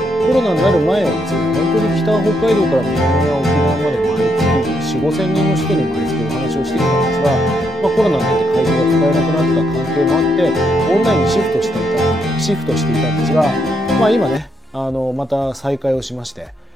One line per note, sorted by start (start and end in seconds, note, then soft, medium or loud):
0.00 0.22 F3 soft
0.00 0.21 A3 soft
0.00 0.21 C4 soft
0.00 0.19 A4 medium
0.20 0.30 F3 soft
0.20 0.31 A3 soft
0.20 0.33 C4 soft
0.20 0.33 A4 soft
0.31 0.56 F3 medium
0.31 0.57 A3 medium
0.31 0.57 C4 medium
0.31 0.57 A4 medium
0.56 0.69 F2 medium
0.56 0.70 C3 medium
0.56 0.70 F3 medium
0.56 0.70 A3 medium
0.56 0.69 C4 medium
0.56 0.68 A4 medium
0.69 0.95 F3 soft
0.69 0.94 A3 soft
0.69 0.93 C4 soft
0.69 0.92 A4 soft
0.93 1.04 F3 soft
0.93 1.04 A3 soft
0.93 1.04 C4 medium
0.93 1.05 A4 medium
1.04 1.27 E3 medium
1.04 1.29 C4 medium
1.04 1.29 E4 medium
1.04 1.30 G4 medium
1.28 1.52 E3 medium
1.28 1.53 C4 medium
1.28 1.53 E4 medium
1.28 1.54 G4 medium
1.53 1.76 E3 medium
1.53 1.76 C4 medium
1.53 1.77 E4 medium
1.53 1.78 G4 medium
1.77 1.89 E3 medium
1.77 1.89 C4 medium
1.77 1.88 E4 medium
1.77 1.87 G4 medium
1.88 2.14 C4 soft
1.88 2.12 E4 soft
1.88 2.11 G4 soft
2.12 2.24 C4 soft
2.12 2.25 E4 soft
2.12 2.24 G4 soft
2.24 2.47 E3 medium
2.24 2.47 C4 medium
2.24 2.48 E4 medium
2.24 2.49 G4 medium
2.48 2.60 E3 medium
2.48 2.60 C4 medium
2.48 2.61 E4 medium
2.48 2.59 G4 medium
2.60 2.85 C4 soft
2.60 2.83 E4 soft
2.60 2.82 G4 medium
2.83 2.96 C4 soft
2.83 2.96 E4 medium
2.83 2.96 G4 medium
2.95 3.20 F2 medium
2.95 3.20 C3 medium
2.95 3.19 F3 medium
2.95 3.19 A3 medium
2.95 3.21 C4 medium
2.95 3.21 A4 medium
3.20 3.43 F3 medium
3.20 3.43 A3 medium
3.20 3.44 C4 medium
3.20 3.44 A4 medium
3.43 3.68 F2 medium
3.43 3.68 C3 medium
3.43 3.66 F3 medium
3.43 3.67 A3 medium
3.43 3.68 C4 medium
3.43 3.68 A4 medium
3.67 3.80 F3 medium
3.67 3.80 A3 medium
3.67 3.79 C4 medium
3.67 3.78 A4 medium
3.79 4.05 F3 soft
3.79 4.04 A3 soft
3.79 4.03 C4 soft
3.79 4.03 A4 medium
4.04 4.15 F3 soft
4.04 4.16 A3 soft
4.04 4.16 C4 soft
4.04 4.16 A4 soft
4.16 4.38 F3 medium
4.16 4.39 A3 medium
4.16 4.39 C4 medium
4.16 4.39 A4 medium
4.38 4.50 F2 medium
4.38 4.51 C3 medium
4.38 4.51 F3 medium
4.38 4.51 A3 medium
4.38 4.49 C4 medium
4.38 4.48 A4 medium
4.50 4.62 F3 soft
4.50 4.64 A3 soft
4.50 4.63 C4 soft
4.50 4.62 A4 soft
4.63 5.10 D#3 medium
4.63 5.11 A#3 medium
4.63 5.11 D#4 medium
4.63 5.12 G4 medium
5.11 5.34 D#3 medium
5.11 5.35 A#3 medium
5.11 5.36 D#4 medium
5.11 5.36 G4 medium
5.35 5.57 D#3 medium
5.35 5.59 A#3 medium
5.35 5.60 D#4 medium
5.35 5.60 G4 medium
5.58 5.70 D#3 medium
5.58 5.71 A#3 medium
5.58 5.71 D#4 medium
5.58 5.69 G4 medium
5.70 5.96 A#3 soft
5.70 5.95 D#4 soft
5.70 5.93 G4 medium
5.94 6.06 A#3 soft
5.94 6.07 D#4 soft
5.94 6.06 G4 medium
6.05 6.28 D#3 medium
6.05 6.29 A#3 medium
6.05 6.30 D#4 medium
6.05 6.30 G4 medium
6.29 6.41 D#3 medium
6.29 6.42 A#3 medium
6.29 6.42 D#4 medium
6.29 6.41 G4 medium
6.42 6.67 A#3 soft
6.42 6.66 D#4 soft
6.42 6.65 G4 soft
6.66 6.79 D#4 soft
6.66 6.78 G4 medium
6.70 6.79 A#3 soft
6.77 7.01 F2 medium
6.77 7.01 C3 medium
6.77 6.99 F3 medium
6.77 7.00 A3 medium
6.77 7.01 C4 medium
6.77 7.02 A4 medium
7.00 7.24 F3 medium
7.00 7.25 A3 medium
7.00 7.25 C4 medium
7.00 7.26 A4 medium
7.24 7.48 F2 medium
7.24 7.48 C3 medium
7.24 7.45 F3 medium
7.24 7.46 A3 medium
7.24 7.48 C4 medium
7.24 7.49 A4 medium
7.47 7.59 F3 medium
7.47 7.60 A3 medium
7.47 7.60 C4 medium
7.47 7.59 A4 medium
7.60 7.86 F3 soft
7.60 7.84 A3 soft
7.60 7.83 C4 soft
7.60 7.82 A4 soft
7.83 7.96 F3 soft
7.83 7.97 A3 soft
7.83 7.96 C4 soft
7.83 7.96 A4 soft
7.97 8.19 F3 medium
7.97 8.19 A3 medium
7.97 8.20 C4 medium
7.97 8.20 A4 medium
8.20 8.32 F2 medium
8.20 8.32 C3 medium
8.20 8.32 F3 medium
8.20 8.32 A3 medium
8.20 8.31 C4 medium
8.20 8.29 A4 medium
8.31 8.55 F3 soft
8.31 8.55 A3 soft
8.31 8.53 C4 soft
8.31 8.52 A4 soft
8.53 8.64 F3 soft
8.53 8.66 A3 soft
8.53 8.65 C4 medium
8.53 8.66 A4 medium
8.65 8.89 E3 medium
8.65 8.90 C4 medium
8.65 8.91 E4 medium
8.65 8.91 G4 medium
8.90 9.11 E3 medium
8.90 9.12 C4 medium
8.90 9.13 E4 medium
8.90 9.14 G4 medium
9.12 9.36 E3 medium
9.12 9.37 C4 medium
9.12 9.38 E4 medium
9.12 9.39 G4 medium
9.37 9.50 E3 medium
9.37 9.50 C4 medium
9.37 9.49 E4 medium
9.37 9.46 G4 medium
9.48 9.74 E4 soft
9.48 9.72 G4 medium
9.52 9.75 C4 soft
9.74 9.84 C4 soft
9.74 9.86 E4 soft
9.74 9.86 G4 medium
9.84 10.06 E3 medium
9.84 10.07 C4 medium
9.84 10.07 E4 medium
9.84 10.08 G4 medium
10.07 10.21 E3 medium
10.07 10.21 C4 medium
10.07 10.21 E4 medium
10.07 10.19 G4 medium
10.21 10.46 C4 soft
10.21 10.45 E4 soft
10.21 10.43 G4 medium
10.45 10.55 C4 soft
10.45 10.56 E4 medium
10.45 10.56 G4 medium
10.55 10.80 F2 medium
10.55 10.80 C3 medium
10.55 10.78 F3 medium
10.55 10.79 A3 medium
10.55 10.80 C4 medium
10.55 10.81 A4 medium
10.79 11.04 F3 medium
10.79 11.03 A3 medium
10.79 11.04 C4 medium
10.79 11.04 A4 medium
11.04 11.28 F2 medium
11.04 11.28 C3 medium
11.04 11.26 F3 medium
11.04 11.26 A3 medium
11.04 11.28 C4 medium
11.04 11.28 A4 medium
11.27 11.40 F3 medium
11.27 11.39 A3 medium
11.27 11.38 C4 medium
11.27 11.38 A4 medium
11.39 11.63 F3 soft
11.39 11.63 A3 soft
11.39 11.62 C4 soft
11.39 11.60 A4 medium
11.62 11.73 F3 soft
11.62 11.74 A3 soft
11.62 11.75 C4 soft
11.62 11.75 A4 medium
11.74 11.97 F3 medium
11.74 11.97 A3 medium
11.74 11.97 C4 medium
11.74 11.97 A4 medium
11.97 12.10 F2 medium
11.97 12.11 C3 medium
11.97 12.11 F3 medium
11.97 12.11 A3 medium
11.97 12.11 C4 medium
11.97 12.10 A4 medium
12.11 12.21 F3 soft
12.11 12.22 A3 soft
12.11 12.23 C4 soft
12.11 12.23 A4 soft
12.21 12.67 D#3 medium
12.21 12.70 A#3 medium
12.21 12.70 D#4 medium
12.21 12.71 G4 medium
12.69 12.92 D#3 medium
12.69 12.93 A#3 medium
12.69 12.93 D#4 medium
12.69 12.94 G4 medium
12.94 13.16 D#3 medium
12.94 13.17 A#3 medium
12.94 13.18 D#4 medium
12.94 13.19 G4 medium
13.17 13.30 D#3 medium
13.17 13.31 A#3 medium
13.17 13.29 D#4 medium
13.17 13.27 G4 medium
13.28 13.43 A#3 soft
13.28 13.43 D#4 soft
13.28 13.41 G4 soft
13.41 13.54 C3 medium
13.41 13.55 G3 medium
13.41 13.55 C4 medium
13.41 13.54 E4 medium
13.41 13.52 G4 medium
13.54 13.64 C4 soft
13.54 13.65 E4 soft
13.54 13.66 G4 medium
13.64 13.87 G3 medium
13.64 13.88 C4 medium
13.64 13.88 E4 medium
13.64 13.89 G4 medium
13.88 14.01 C3 medium
13.88 14.01 G3 medium
13.88 14.02 C4 medium
13.88 14.01 E4 medium
13.88 13.98 G4 medium
13.99 14.25 E4 soft
13.99 14.23 G4 medium
14.03 14.27 C4 soft
14.25 14.37 C4 soft
14.25 14.37 E4 medium
14.25 14.37 G4 medium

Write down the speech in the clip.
コロナになる前はですね本当に北北海道から南や沖縄まで毎月4 5千人の人に毎月お話をしてきたんですが、まあ、コロナになって会場が使えなくなった関係もあってオンラインにシフトしたいたシフトしていたんですが、まあ、今ねあのまた再開をしまして、